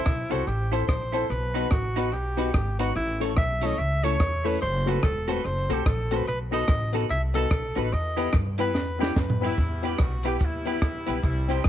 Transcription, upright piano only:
0.30 C4 E4 A4 C5
0.72 C4 E4 A4 C5
1.13 C4 E4 A4 C5
1.55 B3 D#4 F#4 B4
1.97 B3 D#4 F#4 B4
2.37 B3 D#4 F#4 B4
2.79 B3 D#4 F#4 B4
3.20 A3 C#4 E4 A4
3.62 A3 C#4 E4 A4
4.04 A3 C#4 E4 A4
4.44 A3 C#4 E4 A4
4.86 A3 C4 F#4 A4
5.27 A3 C4 F#4 A4
5.69 A3 C4 F#4 A4
6.11 A3 C4 F#4 A4
6.51 B3 D#4 F#4 A4
6.93 B3 D#4 F#4 A4
7.34 B3 D#4 F#4 A4
7.76 B3 D#4 F#4 A4
8.17 B3 E4 G4 B4
8.58 B3 E4 G4 B4
8.99 B3 E4 G4 B4
9.41 B3 E4 G4 B4
9.82 B3 E4 G4 B4
10.24 B3 E4 G4 B4
10.65 B3 E4 G4 B4
11.06 B3 E4 G4 B4
11.48 C4 E4 G4 C5

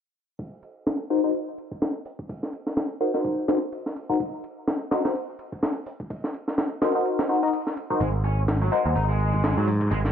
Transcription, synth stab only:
1.10 D#4 F#4 A#4 C5
1.24 D#4 F#4 A#4 C5
3.01 D#4 F#4 A#4 C5
3.14 D#4 F#4 A#4 C5
3.48 D#4 F#4 A#4 C5
4.09 D#4 F#4 A#4 C5
4.91 D#4 F#4 A#4 C5
5.05 D#4 F#4 A#4 C5
6.82 D#4 F#4 A#4 C5
6.95 D#4 F#4 A#4 C5
7.29 D#4 F#4 A#4 C5
7.43 D#4 F#4 A#4 D#5
7.90 D#4 F#4 A#4 C5
8.72 D#4 F#4 A#4 C5
8.85 D#4 F#4 A#4 C5

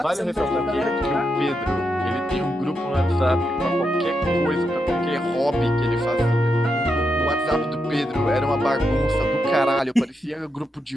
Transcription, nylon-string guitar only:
0.36 C#3 F3 G#3 C#4 F4
0.50 G#3 C#4 F4
0.71 G#3 C#4 F4
0.81 F3 G#3 C#4 F4
1.02 C#3 F3 G#3 C#4 F4
1.13 G#3 C#4 F4
1.35 G#3 C#4 F4
1.46 F3 G#3 C#4 F4
1.66 F#3 G#3 C#4 F#4
1.78 G#3 C#4 F#4
2.00 G#3 C#4 F#4
2.09 F#3 G#3 C#4 F#4
2.29 F#3 G#3 C#4 F#4
2.43 G#3 C#4 F#4
2.64 G#3 C#4 F#4
2.75 F#3 G#3 C#4 F#4
2.95 F3 G#3 C#4 F4
3.08 G#3 C#4 F4
3.30 G#3 C#4 F4
3.40 F3 G#3 C#4 F4
3.60 F3 G#3 C#4 F4
3.72 G#3 C#4 F4
3.93 G#3 C#4 F4
4.03 F3 G#3 C#4 F4
4.23 F2 C3 D#3 G#3 C4 F4
4.34 D#3 G#3 C4 F4
4.56 D#3 G#3 C4 F4
4.66 D#3 G#3 C4 F4
4.87 F2 C3 D#3 G#3 C4 F4
4.99 D#3 G#3 F4
5.24 D#3 G#3 C4 F4
5.32 D#3 G#3 C4 F4
5.52 A#2 F3 A#3 C#4 F4
5.64 A#3 C#4 F4
5.86 A#3 C#4 F4
5.96 F3 A#3 C#4 F4
6.18 A#2 F3 A#3 C#4 F4
6.32 A#3 C#4 F4
6.53 A#3 C#4 F4
6.64 F3 A#3 C#4 F4
6.84 D#3 A#3 D#4 F#4
6.97 A#3 D#4 F#4
7.19 A#3 D#4 F#4
7.28 D#3 A#3 D#4 F#4
7.51 D#3 A#3 D#4 F#4
7.61 A#3 D#4 F#4
7.84 A#3 D#4 F#4
7.92 D#3 A#3 D#4 F#4
8.13 G#2 C#3 F3 G#3 C#4 F4
8.26 F3 G#3 C#4 F4
8.49 F3 G#3 C#4 F4
8.59 F3 G#3 C#4 F4
8.79 G#3 C4 D#4 A#4
8.91 C4 D#4 A#4
9.13 C4 D#4 A#4
9.22 G#3 C4 D#4 A#4
9.43 C#3 G#3 C#4 F4 G#4
9.55 C#4 F4 G#4
9.76 G#4

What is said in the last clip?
Vale ressaltar com a galera de que lá. o Pedro, ele tem um grupo no WhatsApp pra qualquer coisa, pra qualquer hobby que ele fazia. O, o, o WhatsApp do Pedro era uma bagunça do caralho, parecia um grupo de